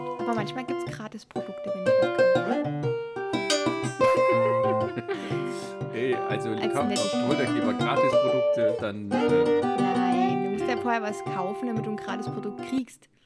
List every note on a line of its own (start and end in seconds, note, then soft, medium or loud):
0.00 0.32 D3 medium
0.00 0.84 B3 soft
0.00 0.18 F4 soft
0.00 0.37 B4 loud
0.19 0.67 F4 soft
0.37 0.83 D3 medium
0.68 0.84 F4 soft
0.87 1.32 D3 medium
1.36 1.81 F#4 medium
1.36 1.66 D5 medium
1.67 2.82 D5 medium
1.86 2.31 A2 medium
1.86 2.02 C5 loud
2.02 2.18 F4 medium
2.18 2.35 C5 loud
2.35 2.51 E3 medium
2.35 2.51 F4 loud
2.51 2.64 D4 loud
2.64 2.83 D3 medium
2.83 3.29 C3 medium
2.83 3.33 A#4 medium
3.16 3.83 G4 soft
3.33 3.50 G3 medium
3.33 3.50 E4 loud
3.50 3.66 D4 medium
3.66 3.83 E4 loud
3.82 4.28 C3 medium
3.82 4.00 G4 loud
4.01 4.15 C5 medium
4.17 4.82 C5 loud
4.31 4.63 A#2 medium
4.63 4.82 A2 medium
4.80 5.27 G2 medium
4.80 5.30 F4 medium
5.14 7.12 G3 medium
5.30 5.77 D3 medium
5.30 5.61 F4 medium
5.62 6.61 F4 medium
5.81 6.27 D3 medium
6.12 6.78 G4 soft
6.30 6.76 D3 medium
6.63 6.78 F4 medium
6.80 7.26 G2 medium
6.80 6.96 B3 medium
6.96 7.46 D4 medium
7.13 7.60 B3 medium
7.31 7.76 D3 medium
7.31 7.47 E4 loud
7.47 7.63 D4 medium
7.62 7.77 B3 medium
7.62 7.80 E4 loud
7.79 8.25 D3 medium
7.79 7.96 F4 loud
7.96 8.12 C5 medium
8.12 8.28 A4 soft
8.12 8.79 D5 loud
8.28 8.74 F#4 medium
8.28 8.60 A4 medium
8.61 8.77 A4 soft
8.79 9.25 G2 medium
9.11 9.62 B3 soft
9.11 9.28 D4 medium
9.11 9.28 A#4 medium
9.28 9.74 D3 medium
9.28 9.44 D4 medium
9.28 9.45 A#4 medium
9.45 9.62 D4 medium
9.45 9.62 A#4 medium
9.62 9.77 B3 medium
9.62 9.77 G4 medium
9.78 10.25 D3 medium
9.78 9.93 B3 medium
9.78 9.95 G4 medium
9.95 10.11 B3 medium
9.95 10.11 G4 medium
10.12 11.25 G4 medium
10.29 10.74 D3 medium
10.60 10.80 F4 soft
10.77 11.23 G2 medium
11.09 12.58 F4 soft
11.26 11.73 D3 medium
11.26 12.79 G4 soft
11.76 12.23 D3 medium
12.08 12.79 B3 soft
12.27 12.73 D3 medium
12.59 12.79 F4 soft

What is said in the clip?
Aber manchmal gibt es Gratisprodukte, wenn ich was kaufe. Ey, also Als holt euch lieber Gratisprodukte, dann ähm, Nein, du musst Nee. ja vorher was kaufen, damit du ein Gratisprodukt kriegst.